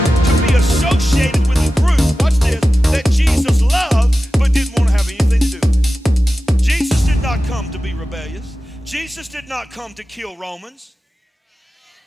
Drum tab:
HH |xxoxxxoxxxoxxxox|xxoxxxoxxxoxxxox|xxoxxxoxxxoxxxox|xxoxxxoxxxoxxxox|
CG |----------o-----|--o------------o|----------o-----|--o------------o|
BD |o---o---o---o---|o---o---o---o---|o---o---o---o---|o---o---o---o---|

HH |o---------------|----------------|
CG |----------------|----------------|
BD |o---------------|----------------|